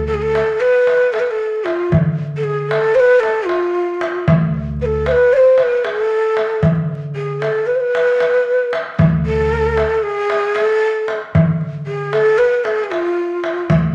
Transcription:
Already playing: upright bass D2
0.07 ney A4, darbuka ka
0.14 ney G#4
0.22 ney A4
0.35 darbuka tek
0.60 ney B4
0.87 darbuka tek
1.13 ney A4, darbuka tek
1.19 ney B4
1.26 ney B4
1.31 ney A4
1.64 ney F4, darbuka tek
1.92 upright bass D3, darbuka dum
2.18 darbuka ka
2.37 ney A4
2.44 ney G#4, darbuka ka
2.69 ney A4, darbuka tek
2.95 ney C5
3.00 ney B4
3.20 ney A4, darbuka tek
3.46 ney F4, darbuka tek
4.01 darbuka tek
4.28 upright bass D2, darbuka dum
4.54 darbuka ka
4.80 ney B4, darbuka ka
4.86 ney A4
5.06 ney C5, darbuka tek
5.12 ney B4
5.33 ney C5 D5
5.58 ney C5, darbuka tek
5.63 ney B4
5.84 ney G#4, darbuka tek
5.97 ney A4
6.37 darbuka tek
6.63 upright bass D3, darbuka dum
6.89 darbuka ka
7.16 ney G#4, darbuka ka
7.41 ney A4, darbuka tek
7.67 ney B4, darbuka ka
7.75 ney C5
7.80 ney B4
7.95 darbuka tek
8.20 darbuka tek
8.73 darbuka tek
8.99 upright bass D2, darbuka dum
9.25 ney A4, darbuka ka
9.51 darbuka ka
9.77 darbuka tek
10.03 ney G#4
10.30 darbuka tek
10.55 ney A4, darbuka tek
11.08 darbuka tek
11.35 upright bass D3, darbuka dum
11.61 darbuka ka
11.87 ney G#4, darbuka ka
12.13 ney A4, darbuka tek
12.38 ney B4
12.64 ney A4, darbuka tek
12.83 ney G#4
12.91 ney F4, darbuka tek
13.44 darbuka tek
13.70 upright bass D2, darbuka dum

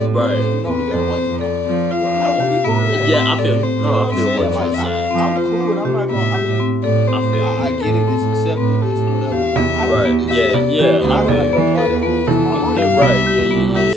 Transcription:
Already playing: cello A2
0.18 marimba C4, violin C5
0.30 cello A2
0.42 marimba A4
0.67 cello E2, marimba C4, violin B4
0.91 cello F2, marimba A4, violin C5
1.16 marimba C4
1.29 cello F2
1.41 marimba A4, violin D5
1.65 cello F3, marimba C4
1.91 marimba F4, violin F5
2.03 cello F3
2.15 marimba D4
2.40 cello C3, marimba G4
2.64 cello A2, marimba B3, violin E5
2.89 marimba G4
3.02 cello A2
3.14 marimba C4
3.39 cello A2, marimba A4, violin D5
3.63 marimba C4, violin C5
3.76 cello A2
3.87 marimba A4
4.12 cello G2, marimba C4, violin E5
4.36 cello F2, marimba A4, violin D5
4.61 marimba C4
4.74 cello F2, violin E5
4.86 marimba A4, violin F5
5.11 cello F3, marimba C4
5.36 marimba F4, violin C5
5.49 cello F3
5.61 marimba D4
5.85 cello C3, marimba G4
6.10 cello A2, marimba B3, violin E5
6.34 marimba G4
6.47 cello A2
6.60 marimba C4
6.84 cello A2, marimba A4, violin D5
7.07 marimba C4, violin C5
7.21 cello A2
7.33 marimba A4
7.58 cello E2, marimba C4
7.82 cello A2, violin A4, marimba A4
8.08 marimba C4
8.21 cello A2
8.33 marimba A4
8.57 cello A2, marimba C4, violin B4
8.74 violin B4
8.81 marimba G4, violin A4
8.95 cello A2
9.07 marimba D4
9.32 cello E2, marimba G4, violin F5
9.56 cello E2, marimba B3, violin E5, frame drum
9.81 marimba G4
9.93 cello A2
10.05 cello E2, marimba B3
10.29 marimba G4, violin E5
10.54 marimba B3, violin D5, frame drum
10.79 cello E3, marimba G4
11.02 cello D2, marimba B3, violin C5
11.28 cello E2, marimba A4, violin D5, frame drum
11.53 cello E3, marimba B3
11.78 marimba A4, violin B4
11.91 cello E2
12.03 marimba B3, violin B4
12.27 cello E3, marimba E4, violin A4, frame drum
12.52 marimba D4, frame drum
12.65 cello E2
12.77 cello G2, marimba G4, violin F5
13.01 cello C2, marimba B3, violin E5, frame drum
13.27 marimba G4
13.38 cello E2
13.51 cello C2, marimba B3
13.76 marimba G4, violin E5

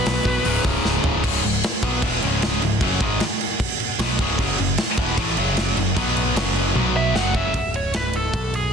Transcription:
Already playing: distorted electric guitar B2 F#3 B3, lead electric guitar B4
0.06 picked electric bass B1, snare, open hi-hat
0.25 picked electric bass B1, kick
0.44 picked electric bass C#1, distorted electric guitar C#2 G#2 C#3, open hi-hat
0.65 picked electric bass C#1, kick
0.85 picked electric bass C#1, snare
1.04 picked electric bass C#1, floor tom
1.23 picked electric bass C#1, distorted electric guitar C#2 G#2 C#3, kick, crash
1.43 picked electric bass C#1, distorted electric guitar C#2 G#2, crash
1.64 snare, crash
1.83 picked electric bass B1, distorted electric guitar B2 F#3 B3, kick, crash
2.02 picked electric bass E1, distorted electric guitar E2 B2 E3, kick, crash
2.22 picked electric bass C#1, distorted electric guitar C#2 G#2 C#3, crash
2.42 snare, crash
2.61 picked electric bass C#1, distorted electric guitar C#2 G#2, crash
2.81 picked electric bass F#1, distorted electric guitar F#2 C#3 F#3, kick, crash
3.00 picked electric bass G#1, distorted electric guitar G#2 D#3 G#3, kick, crash
3.20 snare, crash
3.41 crash
3.60 kick, crash
3.80 crash
3.99 picked electric bass B1, distorted electric guitar B2 F#3 B3, snare, crash
4.19 picked electric bass C#1, distorted electric guitar C#2 G#2 C#3, kick, crash
4.39 picked electric bass F#1, distorted electric guitar F#2 C#3 F#3, kick, crash
4.58 picked electric bass F#1, distorted electric guitar F#2 C#3, crash
4.78 snare, crash
4.97 picked electric bass E1, distorted electric guitar E2 B2 E3, kick, crash
5.17 picked electric bass A1, distorted electric guitar A2 E3 A3, kick, crash
5.37 picked electric bass F#1, distorted electric guitar F#2 C#3 F#3, crash
5.57 snare, crash
5.77 picked electric bass F#1, distorted electric guitar F#2 C#3, crash
5.96 picked electric bass B1, distorted electric guitar B2 F#3 B3, kick, crash
6.17 crash
6.36 picked electric bass F#1, distorted electric guitar F#2 C#3 F#3, snare, crash
6.56 crash
6.75 picked electric bass B1, distorted electric guitar B2 F#3 B3, high tom
6.96 lead electric guitar E5
7.14 picked electric bass F#1, distorted electric guitar F#2 C#3 F#3, lead electric guitar F#5, snare
7.35 lead electric guitar E5, kick
7.54 picked electric bass C#1, kick, ride
7.74 lead electric guitar C#5, ride
7.94 lead electric guitar B4, snare, ride
8.13 lead electric guitar A4, ride
8.34 picked electric bass B1, kick, ride
8.54 lead electric guitar G#4, ride

